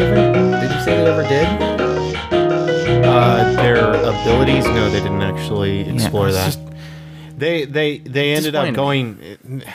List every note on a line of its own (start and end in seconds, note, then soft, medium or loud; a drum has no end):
0.00 0.82 B1 loud
0.00 0.15 D#3 medium
0.00 0.15 G#3 soft
0.00 0.14 D#4 medium
0.00 0.13 F4 medium
0.00 0.15 B4 medium
0.14 0.33 D#3 medium
0.14 0.34 G#3 medium
0.14 0.33 D#4 medium
0.14 0.33 F4 medium
0.14 0.51 D#5 medium
0.14 cowbell medium
0.14 short guiro medium
0.33 0.68 B2 medium
0.33 0.68 F#3 medium
0.33 0.68 B3 medium
0.33 0.69 D#4 medium
0.33 0.69 F#4 medium
0.33 cowbell loud
0.33 long guiro medium
0.33 claves medium
0.52 0.87 F#4 medium
0.69 muted nylon-string guitar stroke medium
0.69 cowbell medium
0.69 short guiro medium
0.87 1.37 G#1 loud
0.87 1.40 G#3 medium
0.87 1.40 B3 medium
0.87 1.42 D#4 medium
0.87 1.41 G#4 medium
0.87 1.23 D#5 medium
0.87 cowbell medium
0.87 short guiro medium
0.87 claves medium
1.06 cowbell loud
1.06 long guiro medium
1.24 1.59 G#4 medium
1.41 2.25 D#2 loud
1.41 1.59 G#3 soft
1.41 1.59 B3 medium
1.41 1.59 D#4 medium
1.41 1.58 G#4 medium
1.41 cowbell medium
1.41 short guiro medium
1.41 claves medium
1.59 1.76 G#3 medium
1.59 1.77 B3 medium
1.59 1.77 D#4 medium
1.59 1.77 G#4 medium
1.59 1.77 A#4 medium
1.59 short guiro medium
1.77 2.12 D#3 medium
1.77 2.13 A#3 medium
1.77 2.13 C#4 medium
1.77 1.95 D#4 medium
1.77 2.13 F#4 medium
1.77 cowbell loud
1.77 long guiro medium
1.96 2.31 A#4 medium
2.13 muted nylon-string guitar stroke medium
2.13 cowbell medium
2.13 short guiro medium
2.13 claves medium
2.31 2.81 F2 loud
2.31 2.83 D#3 medium
2.31 2.84 G#3 medium
2.31 2.66 D#4 medium
2.31 2.86 D#4 medium
2.31 2.85 F4 medium
2.31 cowbell medium
2.31 short guiro medium
2.49 cowbell medium
2.49 long guiro medium
2.67 3.02 B4 medium
2.85 3.69 B1 loud
2.85 3.02 D#3 soft
2.85 3.03 G#3 medium
2.85 3.03 D#4 soft
2.85 3.02 F4 medium
2.85 cowbell medium
2.85 short guiro medium
2.85 claves medium
3.03 3.22 D#3 medium
3.03 3.21 G#3 medium
3.03 3.21 D#4 medium
3.03 3.20 F4 medium
3.03 3.38 D#5 medium
3.03 cowbell medium
3.03 short guiro medium
3.21 3.56 B2 medium
3.21 3.55 F#3 medium
3.21 3.56 B3 medium
3.21 3.56 D#4 medium
3.21 3.56 F#4 medium
3.21 cowbell loud
3.21 long guiro medium
3.21 claves medium
3.39 3.74 F#4 medium
3.57 muted nylon-string guitar stroke medium
3.57 cowbell medium
3.57 high bongo loud
3.57 short guiro medium
3.74 4.25 G#1 medium
3.74 4.28 G#3 medium
3.74 4.29 B3 medium
3.74 4.29 D#4 medium
3.74 4.28 G#4 medium
3.74 4.10 D#5 medium
3.74 cowbell medium
3.74 short guiro medium
3.74 claves medium
3.93 cowbell loud
3.93 high bongo loud
3.93 long guiro medium
4.12 4.46 G#4 medium
4.28 4.60 D#2 medium
4.28 4.46 G#3 medium
4.28 4.47 B3 medium
4.28 4.47 D#4 medium
4.28 4.46 G#4 medium
4.28 cowbell medium
4.28 low bongo loud
4.28 short guiro medium
4.28 claves medium
4.41 low bongo medium
4.47 4.64 G#3 medium
4.47 4.65 B3 medium
4.47 4.65 D#4 medium
4.47 4.64 G#4 medium
4.47 4.63 A#4 medium
4.47 short guiro medium
4.53 low bongo loud
4.64 8.37 D#2 medium
4.64 8.41 D#3 medium
4.64 8.43 A#3 medium
4.64 8.44 C#4 medium
4.64 8.37 D#4 medium
4.64 8.37 A#4 medium
4.64 8.38 C#5 loud
4.64 low bongo medium
4.64 long guiro loud
4.64 claves loud
4.68 8.45 F#4 medium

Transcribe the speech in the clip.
ever? Did you say they ever did? Uh, their abilities? No, they didn't actually explore it's that. just- they they they ended up going.